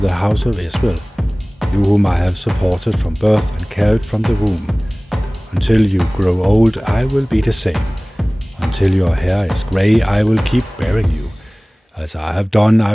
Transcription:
0.09 open hi-hat loud
0.20 closed hi-hat medium
0.31 kick loud
0.31 closed hi-hat medium
0.42 cross-stick medium
0.42 closed hi-hat medium
0.53 open hi-hat loud
0.64 closed hi-hat medium
0.75 kick loud
0.75 clap loud
0.75 closed hi-hat medium
0.86 closed hi-hat soft
0.97 open hi-hat loud
1.08 closed hi-hat medium
1.18 kick loud
1.18 closed hi-hat medium
1.29 closed hi-hat soft
1.40 open hi-hat loud
1.51 closed hi-hat medium
1.62 kick loud
1.62 clap loud
1.62 closed hi-hat medium
1.73 cross-stick medium
1.73 closed hi-hat medium
1.84 open hi-hat loud
1.95 closed hi-hat medium
2.06 kick loud
2.06 closed hi-hat medium
2.17 cross-stick medium
2.17 closed hi-hat soft
2.28 open hi-hat loud
2.39 closed hi-hat soft
2.50 kick loud
2.50 clap loud
2.50 closed hi-hat medium
2.61 closed hi-hat soft
2.72 open hi-hat loud
2.83 closed hi-hat medium
2.94 kick loud
2.94 closed hi-hat medium
3.05 closed hi-hat soft
3.16 open hi-hat loud
3.27 cross-stick medium
3.27 closed hi-hat medium
3.37 kick loud
3.37 clap loud
3.37 closed hi-hat medium
3.48 closed hi-hat medium
3.59 open hi-hat loud
3.70 closed hi-hat medium
3.81 kick loud
3.81 closed hi-hat medium
3.92 cross-stick medium
3.92 closed hi-hat soft
4.03 open hi-hat loud
4.03 ride medium
4.14 closed hi-hat medium
4.25 kick loud
4.25 clap loud
4.25 closed hi-hat medium
4.36 closed hi-hat medium
4.47 open hi-hat loud
4.47 ride medium
4.58 closed hi-hat soft
4.69 kick loud
4.69 closed hi-hat medium
4.80 closed hi-hat medium
4.91 open hi-hat loud
4.91 ride medium
5.02 closed hi-hat medium
5.13 kick loud
5.13 clap loud
5.13 closed hi-hat medium
5.24 cross-stick medium
5.24 closed hi-hat medium
5.35 open hi-hat loud
5.35 ride medium
5.46 closed hi-hat medium
5.56 kick loud
5.56 closed hi-hat medium
5.67 cross-stick medium
5.67 closed hi-hat medium
5.78 open hi-hat loud
5.78 ride medium
5.89 closed hi-hat medium
6.00 kick loud
6.00 clap loud
6.00 closed hi-hat medium
6.11 closed hi-hat soft
6.22 open hi-hat loud
6.22 ride medium
6.33 closed hi-hat medium
6.44 kick loud
6.44 closed hi-hat medium
6.55 closed hi-hat medium
6.66 open hi-hat loud
6.66 ride medium
6.77 cross-stick medium
6.77 closed hi-hat medium
6.88 kick loud
6.88 clap loud
6.88 closed hi-hat medium
6.99 closed hi-hat soft
7.10 open hi-hat loud
7.10 ride medium
7.21 closed hi-hat medium
7.32 kick loud
7.32 closed hi-hat medium
7.43 cross-stick medium
7.43 closed hi-hat medium
7.54 open hi-hat loud
7.54 ride medium
7.64 closed hi-hat medium
7.75 kick loud
7.75 clap loud
7.75 closed hi-hat medium
7.86 closed hi-hat medium
7.97 open hi-hat loud
7.97 ride medium
8.08 closed hi-hat medium
8.19 kick loud
8.19 closed hi-hat medium
8.30 closed hi-hat medium
8.41 open hi-hat loud
8.41 ride medium
8.52 closed hi-hat medium
8.63 kick loud
8.63 clap loud
8.63 closed hi-hat medium
8.74 cross-stick medium
8.74 closed hi-hat medium
8.85 open hi-hat loud
8.85 ride medium
8.96 closed hi-hat medium
9.07 kick loud
9.07 closed hi-hat medium
9.18 cross-stick medium
9.18 closed hi-hat medium
9.29 open hi-hat loud
9.29 ride medium
9.40 closed hi-hat medium
9.51 kick loud
9.51 clap loud
9.51 closed hi-hat medium
9.61 closed hi-hat medium
9.72 open hi-hat loud
9.72 ride medium
9.83 closed hi-hat medium
9.94 kick loud
9.94 closed hi-hat medium
10.05 closed hi-hat medium
10.16 open hi-hat loud
10.16 ride medium
10.27 cross-stick medium
10.27 closed hi-hat medium
10.38 kick loud
10.38 clap loud
10.38 closed hi-hat medium
10.49 closed hi-hat medium
10.60 open hi-hat loud
10.60 ride medium
10.71 closed hi-hat medium
10.82 kick loud
10.82 snare medium
11.04 kick loud
11.04 crash medium

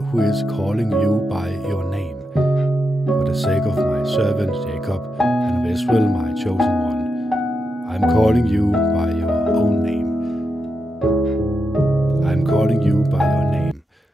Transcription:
0.00 2.33 C#3 medium
0.00 0.89 C#5 medium
0.00 0.15 F#5 medium
0.18 0.88 G#3 soft
0.18 0.89 C#4 soft
0.18 0.90 E4 soft
0.18 0.88 E5 medium
0.89 1.61 G#3 soft
0.89 1.62 C#4 soft
0.89 1.62 E4 soft
0.89 1.60 C#5 medium
1.64 2.15 B4 medium
2.35 5.16 C#3 medium
2.35 3.05 F#4 medium
2.35 3.04 D#5 medium
3.06 3.75 A3 soft
3.06 3.76 C#4 soft
3.06 3.75 F#4 soft
3.06 3.45 C#5 medium
3.44 3.80 E5 medium
3.77 4.47 A3 soft
3.77 4.47 C#4 soft
3.77 5.15 F#4 medium
3.77 4.15 D#5 loud
4.13 4.47 C#5 medium
4.48 4.98 B4 medium
5.19 7.99 B2 medium
5.19 6.57 D#5 medium
5.19 5.93 G#5 loud
5.88 6.57 B3 soft
5.88 6.58 C#4 soft
5.88 6.58 D#4 soft
5.88 6.62 F#5 medium
6.58 7.28 B3 medium
6.58 7.29 C#4 soft
6.58 7.29 D#4 soft
6.58 7.98 D#5 medium
6.58 7.33 G#5 medium
7.32 8.01 F#5 medium
8.02 10.98 E2 medium
8.02 9.45 B4 medium
8.02 8.71 F#5 medium
8.72 9.45 G#3 soft
8.72 9.45 B3 soft
8.72 9.46 E4 medium
8.72 9.21 E5 medium
9.22 9.29 E5 medium
9.28 9.47 D#5 medium
9.46 10.23 G#3 soft
9.46 10.24 B3 soft
9.46 10.24 E4 soft
9.46 10.98 G#4 medium
9.46 10.60 E5 medium
11.01 13.71 C#2 soft
11.01 12.46 E4 medium
11.01 11.75 G#4 medium
11.01 11.79 C#5 medium
11.38 12.81 G#2 soft
11.75 12.84 C#3 soft
11.75 12.50 G#4 soft
11.75 12.51 D#5 medium
12.14 13.53 E3 soft
12.49 13.20 G#3 soft
12.49 13.71 G#4 medium
12.49 13.21 E5 medium
12.85 13.71 C#3 soft
13.20 13.71 G#3 soft
13.20 13.71 D#5 medium
13.20 13.71 E5 medium
13.20 13.70 G#5 medium
13.57 13.71 E3 soft

